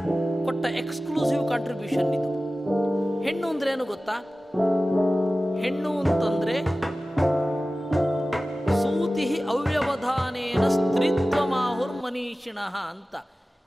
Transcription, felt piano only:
0.05 1.06 E3 medium
0.05 1.07 D4 medium
0.05 1.07 G4 medium
0.09 1.08 B4 medium
0.09 1.09 E5 medium
1.16 1.82 D3 medium
1.16 1.83 D4 medium
1.16 1.83 F4 medium
1.21 1.84 C5 medium
1.21 1.85 E5 medium
1.91 2.65 D3 medium
1.91 2.65 D4 medium
1.91 2.66 F4 medium
1.95 2.67 C5 medium
1.95 2.68 E5 medium
2.66 3.89 G3 medium
2.66 3.90 D4 medium
2.66 3.91 A4 medium
2.70 3.91 A#4 medium
2.70 3.92 F5 medium
4.54 4.87 F#3 medium
4.54 4.88 C#4 medium
4.54 4.88 G#4 medium
4.58 4.89 A4 medium
4.58 4.90 E5 loud
4.91 5.65 F#3 medium
4.91 5.65 C#4 medium
4.91 5.66 G#4 medium
4.95 5.67 A4 medium
4.95 5.67 D#5 medium
6.04 7.05 E3 medium
6.04 7.06 D4 medium
6.04 7.07 G4 medium
6.08 7.07 B4 medium
6.08 7.08 E5 medium
7.17 7.82 D3 medium
7.17 7.83 D4 medium
7.17 7.83 F4 medium
7.21 7.84 C5 medium
7.21 7.85 E5 medium
7.91 8.65 D3 medium
7.91 8.65 D4 medium
7.91 8.66 F4 medium
7.95 8.67 C5 medium
7.95 8.67 E5 medium
8.66 9.89 G3 medium
8.66 9.90 D4 medium
8.66 9.91 A4 medium
8.70 9.91 A#4 medium
8.70 9.92 F5 medium
10.54 10.87 F#3 medium
10.54 10.88 C#4 medium
10.54 10.88 G#4 medium
10.58 10.89 A4 medium
10.58 10.90 E5 medium
10.90 11.64 F#3 medium
10.90 11.65 C#4 medium
10.90 11.66 G#4 medium
10.90 11.28 E5 medium
10.95 11.67 A4 medium
10.95 11.67 B4 medium
11.31 12.01 G#5 medium

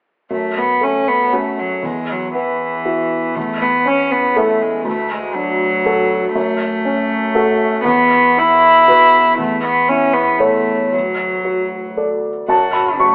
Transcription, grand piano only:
0.31 1.80 F#2 soft
0.81 1.63 A3 soft
1.32 1.80 C#4 soft
1.32 1.80 F#4 soft
1.83 3.31 E2 soft
2.35 3.16 B3 soft
2.85 3.32 E4 soft
2.85 3.32 F#4 soft
3.36 4.81 E2 soft
3.85 4.65 C#4 soft
4.36 4.81 E4 soft
4.36 4.82 A4 soft
4.85 6.31 D2 soft
5.35 6.15 D4 soft
5.85 6.32 F#4 soft
5.85 6.32 A4 soft
6.36 7.82 F#2 soft
6.85 7.66 C#4 soft
7.35 7.82 F#4 soft
7.35 7.82 A4 soft
7.85 9.34 E2 soft
8.37 9.18 E4 soft
8.88 9.34 F#4 soft
8.88 9.35 B4 soft
9.38 10.89 E2 soft
9.89 10.72 E4 soft
10.40 10.88 A4 soft
10.40 10.89 C#5 soft
10.93 12.46 D2 soft
11.45 12.29 F#4 soft
11.97 12.46 A4 soft
11.97 12.46 D5 soft
12.49 13.14 F#2 soft
12.49 12.73 A5 medium
12.73 12.98 B5 soft
13.00 13.14 F#4 soft
13.00 13.14 C#6 soft

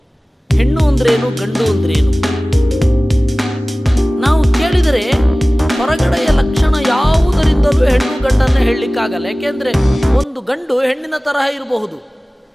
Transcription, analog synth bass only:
5.12 5.34 C2 loud
5.59 5.67 D#2 medium
5.88 5.93 C2 medium
5.99 6.12 C2 medium
6.28 6.41 F1 loud
6.46 6.50 G1 soft
6.57 6.70 G1 medium
7.04 7.12 F1 medium
7.14 7.27 F1 medium
7.33 7.40 G1 medium
7.43 7.64 G#1 loud
7.90 7.98 A#1 medium
8.19 8.23 G#1 medium
8.30 8.43 G#1 medium
9.74 9.95 C2 loud
10.03 10.16 C2 loud

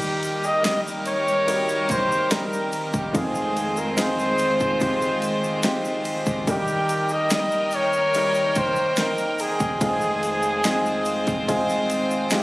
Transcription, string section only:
0.00 12.42 D#3 medium
0.00 3.12 G3 medium
0.00 3.12 A#3 medium
0.00 3.12 G4 medium
0.00 3.12 A#4 medium
3.15 6.45 G#3 medium
3.15 6.45 C4 medium
3.15 6.45 F4 medium
3.15 6.45 C5 medium
6.47 9.78 A#3 medium
6.47 9.78 A#4 medium
6.47 9.78 G5 medium
9.82 12.42 G#3 medium
9.82 12.42 C4 medium
9.82 12.42 F4 medium
9.82 12.42 C5 medium

